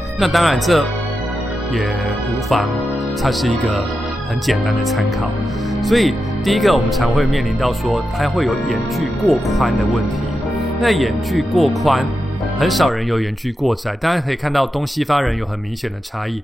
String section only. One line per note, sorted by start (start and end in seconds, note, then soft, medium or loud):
4.53 5.47 D#3 medium
4.53 5.47 G3 medium
4.53 5.14 C4 loud
5.20 5.51 A#3 medium
5.51 6.45 C3 medium
5.51 6.45 D#3 medium
5.51 6.17 G#3 loud
6.20 6.48 G#3 medium
6.52 7.45 D#3 medium
6.52 7.45 A3 medium
6.52 7.50 C4 loud
8.49 9.42 C#3 medium
8.49 9.11 A#3 loud
9.15 10.41 C3 medium
9.15 10.41 D3 medium
9.15 10.46 G#3 medium
10.46 11.39 A#2 medium
10.46 11.40 D#3 medium
10.46 11.11 G3 medium
11.11 11.43 G#3 medium
11.43 12.38 D#3 medium
11.43 12.37 G3 medium
11.43 12.17 A#3 loud
12.42 12.89 D#3 medium
12.42 12.89 G3 medium
12.42 12.89 C4 loud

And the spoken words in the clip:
那当然这也无妨，它是一个很简单的参考。所以第一个，我们常会面临到说，它会有眼距过宽的问题。那眼距过宽。很少人有眼距过窄，大家可以看到东西方人有很明显的差异。